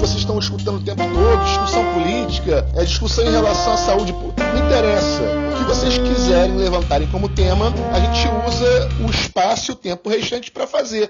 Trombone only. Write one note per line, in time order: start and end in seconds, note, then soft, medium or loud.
0.99 1.17 F3 medium
1.15 1.71 G3 medium
1.72 2.09 F3 medium
2.10 2.27 D3 medium
3.25 3.44 D#3 medium
3.42 3.99 F3 medium
4.39 5.53 D3 medium
5.51 5.69 C3 medium
5.68 6.64 B2 medium
7.40 7.79 G3 medium
7.78 8.52 A#3 medium